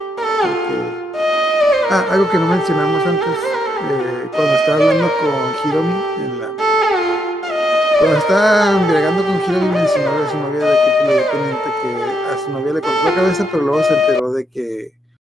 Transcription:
sarangi
0.18 A#4
0.23 A4
0.46 F4
1.17 D#5
1.61 D5
1.73 C5
1.85 A#4
2.00 A#4
2.07 A4
2.52 G4
3.21 A#4
3.32 A4
3.43 C5
3.54 A#4
3.66 A4
3.77 G4
4.00 F4
4.35 D#5
4.80 D5
4.91 C5
5.02 A#4
5.25 A4
5.71 G4
6.60 A4
6.83 F4
7.43 F5
7.50 D#5
7.95 D5
8.06 C5
8.16 A#4
8.39 A4
8.68 G4
8.83 G4
9.50 F4
9.62 D#4
9.73 D#5
9.85 D5
9.96 C5
10.07 A#4
10.18 A4
10.29 G4
10.62 D#5
11.08 D5
11.19 C5
11.30 A#4
11.52 A4
11.97 G4
12.84 A4
13.08 F4
13.74 D#5

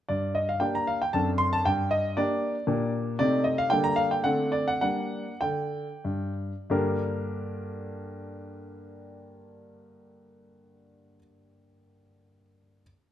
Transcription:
grand piano
0.09 G2 D5
0.35 D#5
0.49 F5
0.60 A#3 D4 G4 G5
0.75 A#5
0.87 F5
1.02 G5
1.13 F#2 C4 D4 A4 A5
1.38 C6
1.53 A5
1.65 G2 G5
1.91 D#5
2.17 A#3 D4 G4 D5
2.67 A#2 A#3 D4 G4
3.19 C3 A3 C4 D#4 D5
3.44 D#5
3.58 F5
3.70 D3 G3 A#3 D4 G5
3.84 A#5
3.96 F5
4.11 G5
4.24 D3 A3 C4 D4 F#5
4.52 D5
4.68 F#5
4.81 G3 A#3 D4 F#5
5.41 D3 G5
6.05 G2
6.70 G2 D3 A#3 D4 G4 A#4

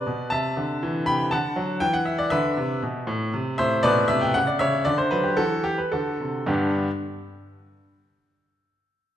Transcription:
grand piano
Already playing: B4 D5
0.06 B2
0.30 C3 E5 A5
0.57 D3
0.83 E3
1.06 C3 G5 B5
1.31 D3 F#5 A5
1.56 F#3
1.80 E3 G5
1.93 F#5
2.05 E5
2.18 D5
2.30 D3 B4 E5
2.57 C3
2.83 B2
3.07 A2
3.34 C3
3.58 A2 C5 E5
3.83 B2 B4 D5
4.08 C3 E5
4.21 G5
4.34 C#3 F#5
4.47 D5
4.59 C#3 C#5 E5
4.85 D3 D5
4.98 C5
5.11 F#3 B4
5.24 G4
5.37 E3 F#4 A4
5.64 G4
5.78 B4
5.92 D3 F#4 A4
6.20 C3
6.46 G2 D3 B3 D4 G4

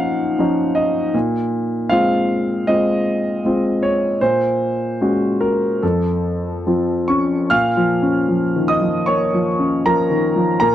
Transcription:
grand piano
Already playing: A#2 F3 C#4 D#4 F5 F#5 G#5
0.39 F3 C#4 D#4
0.75 D#5
1.14 A#2
1.89 G#3 C4 F4 F5
2.67 G#3 C4 F4 D#5
3.45 G#3 C4 F4
3.83 C#5
4.21 A#2 C5
5.01 G#3 C#4 F#4
5.41 A#4
5.83 F2 A4
6.67 F3 C4 F4
7.08 C#4 C#6
7.50 A#2 F5 F6
7.77 F3
8.02 C#4
8.29 F3
8.56 D#3
8.68 D#5 D#6
8.81 F3
9.06 A#3 C#5 C#6
9.34 F3
9.59 C#4
9.86 F3 A#4 A#5
10.10 D#3
10.36 F3
10.60 A#2 A#4 A#5

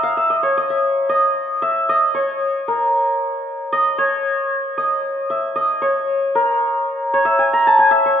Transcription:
santur
Already playing: G#5 A#5 C#6
0.03 F5
0.17 E5
0.30 D#5
0.43 C#5
0.57 D#5
0.70 E5
1.09 D#5
1.62 E5
1.89 D#5
2.14 C#5
2.68 A#4
3.73 D#5
3.98 C#5
4.78 D#5
5.30 E5
5.56 D#5
5.82 C#5
6.35 A#4
7.14 C#5
7.25 E5
7.39 G#5
7.53 A#5
7.67 A5
7.79 G#5
7.91 E5
8.06 C#5

